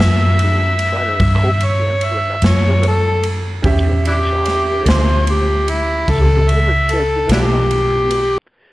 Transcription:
Already playing: C#4 G4 B4 E5
0.00 F#2, snare
0.39 ride
0.79 ride
1.20 G2, kick, ride
1.61 ride
1.65 C#5
2.01 E5, ride
2.42 F#2, snare, ride
2.46 C#5
2.83 ride
2.88 A4
3.23 ride
3.63 E2 C#4 G4 E5, kick, ride
4.05 D4 E4 G4, ride
4.45 snare, ride
4.86 D2 C5, snare, ride
5.27 G4, ride
5.68 E4, ride
6.08 C#2 A4, kick, ride
6.49 E5, ride
6.89 A4, ride
7.29 B1 D4 E4 G4, snare, ride
7.71 ride
8.11 ride

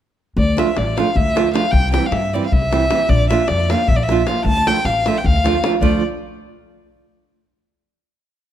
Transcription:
0.36 D2 D5, davul low
0.57 F3 A3 D4 F4 E5, davul high
0.77 A1 D5, davul high
0.97 F3 A3 D4 F4 F5, davul high
1.07 davul high
1.16 D2 E5, davul low
1.27 davul high
1.35 F3 A3 D4 F4, davul high
1.53 F3 A3 D4 F4 F5, davul high
1.65 davul high
1.71 C2 G5, davul low
1.92 E3 G3 C4 E4 G5, davul high
2.06 F5
2.11 G2 E5, davul high
2.22 davul high
2.33 E3 G3 C4 E4 D5
2.43 F5, davul high
2.52 C2 E5, davul low
2.62 davul high
2.71 E3 G3 C4 E4, davul high
2.90 E3 G3 C4 E4, davul high
2.99 davul high
3.09 A#1 D5, davul low
3.29 F3 A#3 D4 F4 E5, davul high
3.48 F2 D5, davul high
3.59 davul high
3.70 F3 A#3 D4 F4 F5, davul high
3.80 davul high
3.88 A#1 E5, davul low
3.96 D5, davul high
4.03 E5
4.09 F3 A#3 D4 F4, davul high
4.26 F3 A#3 D4 F4 F5, davul high
4.36 davul high
4.45 D2 A5, davul low
4.57 davul high
4.67 F3 A3 D4 F4 G5, davul high
4.85 A1 F5, davul high
4.96 davul high
5.06 F3 A3 D4 F4 E5, davul high
5.16 G5, davul high
5.24 D2 F5, davul low
5.36 davul high
5.44 F3 A3 D4 F4, davul high
5.55 davul high
5.64 F3 A3 D4 F4, davul high
5.73 davul high
5.81 D2 F3 A3 D4 F4 D5, davul low

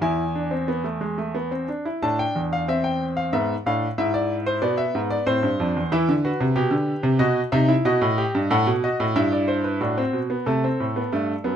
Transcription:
0.01 E2 E4 G#5
0.35 D4
0.51 C4
0.68 B3
0.84 A3
1.01 G#3
1.18 A3
1.35 B3
1.51 C4
1.68 D4
1.85 E4
2.02 A2 D4 A5
2.19 G5
2.35 E2
2.53 F5
2.68 C4 E5
2.84 G5
3.17 F5
3.33 G#2 B3 E5
3.66 A2 D4 F5
3.98 G#2 E4 E5
4.14 D5
4.46 C5
4.62 B2 B3 D5
4.78 E5
4.95 G#2
5.10 D5
5.27 A2 C4 C5
5.43 G2
5.60 F2 D4
5.76 E2
5.92 E3 E4 E5
6.09 D3
6.25 F#4 B4
6.40 C3
6.56 B2 G4
6.71 D3
7.03 C3
7.19 B2 F#4 D#5
7.52 C3 D#4 E5
7.69 E4
7.85 B2 F#4 D#5
8.01 A2
8.18 G4
8.35 G2
8.50 A2 A4 F#5
8.66 B2
8.84 F#4 D#5
9.00 A2
9.16 G2 E4 E5
9.32 D5
9.48 C5
9.64 B4
9.81 A2 D4 F#4
9.98 C4
10.13 B2
10.30 B3
10.46 C3 A3 A4
10.64 C4
10.80 A2
10.96 B3
11.12 G2 A3
11.44 F#2 B3

